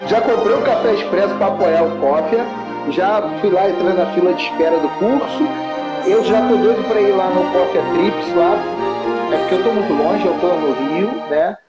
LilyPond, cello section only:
\new Staff \with { instrumentName = "Cello section" } { \clef bass \time 2/4 \key g \phrygian \tempo 4 = 118 c4 c4 | \key ees \major aes,2 | bes,4. r8 | ees4 g4 |
bes,4 ees4 | c4 ees4 | g,4 c4 | g,4 c4 |
f,4 bes,4 | c4 bes,4 | ees,4. r8 | }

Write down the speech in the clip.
Já comprei um café expresso para apoiar o Coffee. Já fui lá entrar na fila de espera do curso. Isso. Eu já tô doido para ir lá no Coffee Trips lá. Isso. É porque eu tô muito longe, eu tô no Rio, né?